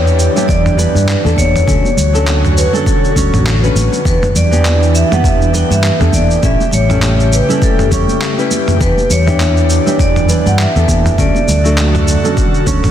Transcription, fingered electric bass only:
0.00 0.27 E2 medium
0.49 0.87 E2 medium
0.95 1.14 G2 medium
1.25 1.34 E2 medium
1.38 1.59 E2 medium
1.68 1.79 D2 medium
1.97 2.65 D2 medium
3.16 3.28 D2 medium
3.33 3.69 A1 medium
3.75 3.87 A1 medium
4.05 4.17 E2 medium
4.35 5.02 E2 medium
5.24 5.62 E2 medium
5.70 5.89 G2 medium
6.00 6.09 E2 medium
6.13 6.35 E2 medium
6.43 6.54 A1 medium
6.73 7.40 A1 medium
7.91 8.03 E2 medium
8.81 8.92 E2 medium
9.10 9.78 E2 medium
9.99 10.37 E2 medium
10.46 10.65 G2 medium
10.76 10.84 E2 medium
10.89 11.10 E2 medium
11.18 11.30 D2 medium
11.48 12.15 D2 medium
12.67 12.78 D2 medium
12.84 12.91 A1 medium

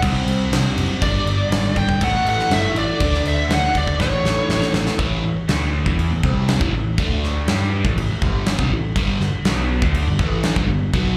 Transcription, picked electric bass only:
0.02 0.18 C2 loud
0.26 0.42 C2 medium
0.52 0.67 C2 medium
0.77 0.92 F#1 medium
1.02 1.17 G1 loud
1.26 1.42 G1 medium
1.50 1.82 G#1 medium
2.01 2.17 A1 loud
2.25 2.41 A1 loud
2.50 2.66 G1 medium
2.75 2.91 A1 medium
3.00 3.16 D2 medium
3.24 3.40 D2 medium
3.49 3.65 D2 loud
3.75 3.90 D2 medium
3.99 4.15 A1 medium
4.24 4.40 A1 loud
4.49 4.65 A1 medium
4.74 4.89 A1 medium
4.99 5.22 A1 medium
5.24 5.36 A1 medium
5.36 muted picked electric bass stroke soft
5.49 5.84 D2 medium
5.86 6.09 E2 medium
6.11 6.22 A1 medium
6.24 6.58 C2 loud
6.61 6.72 A1 loud
6.73 6.96 A1 medium
6.98 7.44 D2 medium
7.48 7.82 G2 medium
7.85 7.96 A1 medium
7.97 8.08 A1 medium
8.09 8.21 A1 medium
8.22 8.56 G1 loud
8.58 8.70 C2 loud
8.71 8.94 A1 medium
8.96 9.19 G1 loud
9.20 9.32 G1 medium
9.32 muted picked electric bass stroke soft
9.45 9.80 B1 loud
9.82 10.05 D2 medium
10.07 10.18 G1 medium
10.19 10.54 A1 loud
10.56 10.67 G1 loud
10.68 10.91 G1 medium
10.94 11.16 B1 loud

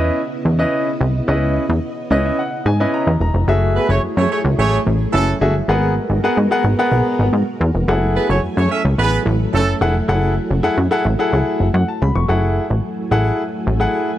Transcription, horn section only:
3.76 3.87 B3 medium
3.76 3.87 G#4 medium
3.76 3.87 B4 loud
3.89 4.01 A3 medium
3.89 4.00 G#4 medium
3.89 4.01 C#5 medium
4.17 4.28 A3 medium
4.17 4.28 G#4 medium
4.17 4.28 C#5 loud
4.31 4.42 A3 medium
4.31 4.42 G#4 medium
4.31 4.42 C#5 medium
4.58 4.80 A3 loud
4.58 4.80 G#4 loud
4.58 4.80 C#5 loud
5.13 5.35 E3 loud
5.13 5.35 C#4 loud
5.13 5.35 A4 loud
8.15 8.27 B3 medium
8.15 8.27 G#4 medium
8.15 8.27 B4 loud
8.29 8.41 A3 medium
8.29 8.41 G#4 medium
8.29 8.40 C#5 medium
8.58 8.68 A3 medium
8.58 8.68 G#4 medium
8.58 8.68 C#5 medium
8.71 8.82 C#4 medium
8.71 8.82 A4 medium
8.71 8.82 E5 medium
8.99 9.21 B3 loud
8.99 9.21 G#4 loud
8.99 9.21 B4 loud
9.53 9.75 E3 medium
9.53 9.75 C#4 loud
9.53 9.75 A4 loud

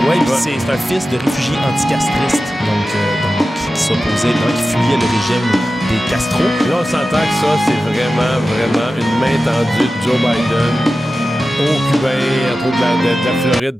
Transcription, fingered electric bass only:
0.00 0.16 D#2 medium
0.20 0.42 A#2 medium
0.47 0.69 A#1 medium
0.74 0.95 F#1 medium
1.01 1.22 F#1 medium
1.27 1.49 F#1 medium
1.54 1.76 C#2 medium
1.80 2.02 D#2 medium
2.08 2.30 B1 medium
2.35 2.56 F#1 medium
2.61 2.82 G#1 medium
2.88 3.10 G#1 medium
3.15 3.36 G#1 medium
3.42 3.63 G#1 medium
3.68 3.94 G#1 medium
3.94 4.16 A#1 medium
4.22 4.43 D#2 medium
4.48 4.70 A#2 medium
4.75 4.97 A#1 medium
5.01 5.47 B1 medium
5.55 5.78 B1 medium
5.82 6.05 B1 medium
6.07 6.54 B1 medium
6.62 6.85 B1 medium
6.88 7.11 G1 medium
7.14 7.61 G#1 medium
7.68 7.91 G#1 medium
7.94 8.17 G#1 medium
8.21 8.67 G#1 medium
8.74 8.97 G#1 medium
9.00 9.24 F1 medium
9.27 9.74 D#1 medium
9.80 10.04 D#1 medium
10.07 10.31 D#1 medium
10.33 10.80 D#1 medium
10.86 11.10 D#1 medium
11.13 11.37 D#1 medium
11.40 11.87 C#2 medium
11.94 12.17 C#2 medium
12.20 12.43 C#2 medium
13.53 13.60 A#1 medium

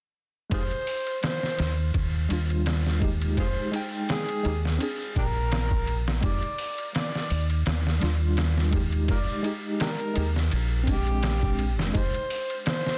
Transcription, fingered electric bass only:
0.52 0.69 F1 medium
1.60 1.91 D#2 medium
1.95 2.26 D#2 medium
2.31 3.35 D#2 medium
3.38 3.55 F1 medium
4.45 4.77 D#2 medium
5.16 6.20 A#1 medium
6.23 6.40 F1 medium
7.31 7.62 D#2 medium
7.67 7.98 D#2 medium
8.03 9.06 D#2 medium
9.09 9.26 F1 medium
10.17 10.48 D#2 medium
10.53 11.79 A#1 medium
11.79 11.93 F1 medium
11.95 12.12 F1 medium

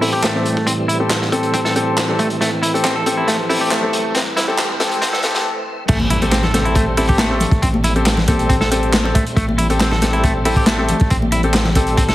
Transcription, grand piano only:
0.01 0.32 C4 medium
0.01 0.32 G4 medium
0.01 0.32 A4 loud
0.34 0.46 C4 medium
0.34 0.46 G4 medium
0.34 0.46 A4 medium
1.00 1.18 C4 medium
1.00 1.18 G4 medium
1.00 1.18 A4 medium
1.32 1.73 C4 medium
1.32 1.73 G4 medium
1.32 1.73 A4 medium
1.76 2.06 C4 medium
1.76 2.06 G4 medium
1.76 2.06 A4 loud
2.09 2.20 C4 medium
2.09 2.20 G4 medium
2.09 2.20 A4 medium
2.74 2.93 C4 medium
2.74 2.92 G4 medium
2.74 2.93 A4 medium
3.06 3.47 C4 medium
3.06 3.47 G4 medium
3.06 3.47 A4 medium
3.49 3.80 C4 medium
3.49 3.80 G4 medium
3.49 3.80 A4 loud
3.83 3.94 C4 medium
3.83 3.94 G4 medium
3.83 3.94 A4 medium
4.48 4.66 C4 medium
4.48 4.66 G4 medium
4.48 4.66 A4 medium
4.80 5.21 C4 medium
4.80 5.21 G4 medium
4.80 5.21 A4 medium
5.23 5.45 C4 medium
5.23 5.45 G4 medium
5.23 5.45 A4 loud
6.22 6.40 C4 medium
6.22 6.40 G4 medium
6.22 6.40 A4 medium
6.54 6.95 C4 medium
6.54 6.95 G4 medium
6.54 6.95 A4 loud
6.97 7.28 C4 medium
6.97 7.28 G4 medium
6.97 7.28 A4 loud
7.31 7.42 C4 medium
7.31 7.42 G4 medium
7.31 7.42 A4 medium
7.96 8.14 C4 medium
7.96 8.14 G4 medium
7.96 8.14 A4 medium
8.28 8.69 C4 medium
8.28 8.69 G4 medium
8.28 8.69 A4 medium
8.71 9.02 C4 medium
8.71 9.02 G4 medium
8.71 9.02 A4 loud
9.05 9.16 C4 medium
9.05 9.16 G4 medium
9.05 9.16 A4 medium
9.70 9.88 C4 medium
9.70 9.88 G4 medium
9.70 9.88 A4 medium
10.02 10.43 C4 medium
10.02 10.43 G4 medium
10.02 10.43 A4 loud
10.45 10.76 C4 medium
10.45 10.76 G4 medium
10.45 10.76 A4 loud
10.78 10.90 C4 medium
10.78 10.90 G4 medium
10.78 10.90 A4 medium
11.44 11.62 C4 medium
11.44 11.62 G4 medium
11.44 11.62 A4 medium
11.76 12.15 C4 medium
11.76 12.15 G4 medium
11.76 12.15 A4 loud

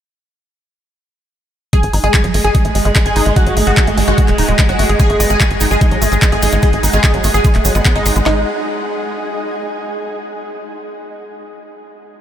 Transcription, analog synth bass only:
1.83 1.89 G#1 medium
1.93 1.99 G#1 medium
2.04 2.10 G#1 medium
2.24 2.30 G#1 medium
2.34 2.40 G#1 loud
2.44 2.50 G#1 medium
2.65 2.71 A1 medium
2.75 2.81 G#1 loud
2.85 2.91 G#1 medium
3.06 3.12 G#1 medium
3.16 3.22 G#1 loud
3.26 3.32 G#1 medium
3.47 3.52 G#1 medium
3.57 3.63 G#1 loud
3.67 3.73 G#1 medium
3.87 3.93 G#1 medium
3.98 4.03 G#1 loud
4.08 4.14 G#1 medium
4.28 4.34 D#1 medium
4.38 4.44 D#1 loud
4.49 4.54 D#1 medium
4.69 4.75 G#1 medium
4.79 4.85 G#1 loud
4.89 4.95 G#1 medium
5.10 5.16 G#1 medium
5.20 5.26 G#1 loud
5.30 5.36 G#1 medium
5.51 5.57 G#1 medium
5.61 5.67 G#1 loud
5.71 5.77 G#1 medium
5.91 5.97 A1 medium
6.02 6.08 G#1 loud
6.12 6.18 G#1 medium
6.32 6.38 G#1 medium
6.42 6.48 G#1 loud
6.53 6.59 G#1 medium
6.73 6.79 G#1 medium
6.83 6.89 G#1 loud
6.94 6.99 G#1 medium
7.14 7.20 G#1 medium
7.24 7.30 G#1 loud
7.34 7.40 G#1 medium
7.55 7.61 D#1 medium
7.65 7.71 G#1 loud
7.75 7.81 G#1 medium
7.96 8.01 G#1 medium
8.06 8.12 G#1 loud
8.16 8.22 G#1 medium
8.26 8.45 G#1 loud

